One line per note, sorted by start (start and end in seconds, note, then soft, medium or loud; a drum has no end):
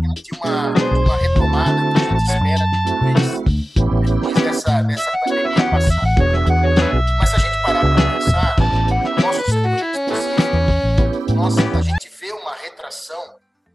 0.00 0.11 E2 medium
0.16 closed hi-hat medium
0.32 snare soft
0.44 1.07 B2 medium
0.44 1.07 G#3 medium
0.44 1.07 D4 medium
0.44 1.08 G#4 loud
0.44 closed hi-hat medium
0.75 0.94 F#3 medium
0.75 0.94 B3 medium
0.75 0.94 D4 medium
0.75 0.94 G#4 medium
0.75 snare loud
0.75 closed hi-hat medium
0.80 1.36 C5 medium
0.91 1.16 B1 medium
1.06 kick medium
1.06 open hi-hat medium
1.21 1.33 E1 medium
1.34 1.61 D2 loud
1.34 2.18 A3 medium
1.34 2.19 C4 medium
1.34 2.19 E4 medium
1.34 2.19 F#4 medium
1.34 kick loud
1.34 closed hi-hat medium
1.40 1.52 A5 medium
1.52 2.12 A5 loud
1.52 snare soft
1.66 2.03 D3 medium
1.66 snare soft
1.66 closed hi-hat medium
1.95 2.14 E3 medium
1.95 2.14 A3 medium
1.95 2.14 C4 medium
1.95 2.15 F#4 medium
1.95 snare loud
1.95 closed hi-hat medium
2.11 2.41 A1 medium
2.11 2.27 A5 medium
2.26 2.36 C#5 medium
2.26 2.37 F#5 medium
2.26 2.56 A5 loud
2.26 closed hi-hat medium
2.41 2.91 F#2 medium
2.56 3.16 A5 loud
2.56 closed hi-hat medium
2.72 snare soft
2.85 3.48 A3 medium
2.85 3.48 C4 medium
2.85 3.48 E4 medium
2.85 3.49 F#4 medium
2.85 closed hi-hat medium
3.01 3.26 C3 medium
3.15 3.34 E3 medium
3.15 3.34 A3 medium
3.15 3.35 C4 medium
3.15 3.35 F#4 medium
3.15 snare loud
3.15 closed hi-hat medium
3.46 3.59 D2 medium
3.46 kick medium
3.46 open hi-hat medium
3.76 3.89 A1 loud
3.76 4.60 B3 loud
3.76 4.60 C#4 medium
3.76 4.60 E4 medium
3.76 4.60 G4 loud
3.76 kick loud
3.76 closed hi-hat medium
3.92 4.16 A1 medium
4.07 closed hi-hat medium
4.22 snare soft
4.36 4.54 E3 medium
4.36 4.55 B3 medium
4.36 4.55 C#4 loud
4.36 4.55 G4 loud
4.36 snare loud
4.36 closed hi-hat medium
4.67 4.92 A2 loud
4.67 snare soft
4.67 closed hi-hat medium
4.97 5.16 E5 loud
4.97 closed hi-hat medium
5.15 5.27 F#5 loud
5.26 5.89 B3 medium
5.26 5.89 C#4 medium
5.26 5.89 E4 medium
5.26 5.89 F#4 medium
5.26 closed hi-hat medium
5.31 5.48 C#5 loud
5.46 5.62 E5 loud
5.56 5.75 E3 medium
5.56 5.75 B3 medium
5.56 5.75 C#4 medium
5.56 5.76 G4 medium
5.56 snare loud
5.56 closed hi-hat medium
5.61 5.77 F#5 loud
5.72 5.97 E2 medium
5.76 5.88 C#5 medium
5.87 6.03 E5 loud
5.87 kick medium
5.87 open hi-hat medium
6.02 6.15 A1 medium
6.02 6.18 F#5 loud
6.16 6.42 E1 loud
6.16 7.00 B3 medium
6.16 7.00 D4 medium
6.16 7.00 F#4 medium
6.16 7.00 G#4 medium
6.16 6.37 C#5 loud
6.16 kick loud
6.16 closed hi-hat medium
6.33 6.48 E5 loud
6.33 snare soft
6.46 6.84 E2 medium
6.46 6.67 F#5 loud
6.46 closed hi-hat medium
6.66 6.78 C#5 loud
6.76 6.95 F#3 medium
6.76 6.96 B3 medium
6.76 6.96 D4 medium
6.76 6.96 G#4 loud
6.76 snare loud
6.76 closed hi-hat medium
6.82 6.88 B4 medium
6.82 6.90 C#5 medium
6.82 8.56 E5 loud
6.93 7.22 B1 medium
7.07 closed hi-hat medium
7.22 7.72 G#1 medium
7.22 kick medium
7.37 kick medium
7.37 closed hi-hat medium
7.67 8.30 B3 loud
7.67 8.30 D4 medium
7.67 8.30 F#4 medium
7.67 8.30 G#4 loud
7.67 closed hi-hat medium
7.83 8.08 C#2 medium
7.97 8.15 F#3 medium
7.97 8.16 B3 medium
7.97 8.16 D4 medium
7.97 8.16 G#4 loud
7.97 snare loud
7.97 closed hi-hat medium
8.27 8.40 E1 medium
8.27 high tom medium
8.43 floor tom medium
8.57 8.70 A1 medium
8.57 9.41 B3 medium
8.57 9.41 C#4 medium
8.57 9.41 E4 medium
8.57 9.41 G4 medium
8.57 8.88 A5 loud
8.57 kick loud
8.57 crash loud
8.72 8.98 A1 medium
8.72 snare soft
8.72 closed hi-hat soft
8.88 9.08 F#5 medium
8.88 closed hi-hat medium
9.04 9.19 E5 medium
9.04 snare soft
9.17 9.36 E3 medium
9.17 9.36 B3 medium
9.17 9.36 C#4 medium
9.17 9.37 G4 medium
9.17 snare loud
9.17 closed hi-hat medium
9.22 9.39 C#5 medium
9.34 9.50 B4 loud
9.34 closed hi-hat soft
9.48 9.73 A2 medium
9.48 closed hi-hat medium
9.52 9.68 A4 medium
9.63 9.84 F#4 loud
9.63 closed hi-hat soft
9.78 closed hi-hat medium
9.82 9.98 E4 medium
9.93 10.09 C#4 medium
9.93 closed hi-hat soft
10.07 10.17 E3 medium
10.07 10.19 A3 medium
10.07 10.70 B3 medium
10.07 10.70 C#4 medium
10.07 11.27 C#4 loud
10.07 10.71 E4 medium
10.07 10.71 G4 medium
10.07 closed hi-hat medium
10.38 10.56 E3 medium
10.38 10.56 B3 medium
10.38 10.57 C#4 medium
10.38 10.57 G4 medium
10.38 snare loud
10.38 closed hi-hat medium
10.53 10.78 E2 medium
10.53 closed hi-hat soft
10.68 kick medium
10.68 open hi-hat medium
10.83 11.08 A1 medium
10.98 11.82 B3 medium
10.98 11.82 C#4 medium
10.98 11.82 E4 medium
10.98 11.82 G4 loud
10.98 kick loud
10.98 closed hi-hat medium
11.13 closed hi-hat soft
11.28 11.66 A2 medium
11.28 closed hi-hat medium
11.43 closed hi-hat soft
11.57 11.76 E3 medium
11.57 11.77 B3 loud
11.57 11.77 C#4 loud
11.57 11.77 G4 loud
11.57 snare loud
11.57 closed hi-hat medium
11.73 11.98 E2 medium
11.73 closed hi-hat soft
11.89 11.98 A5 loud
11.89 closed hi-hat medium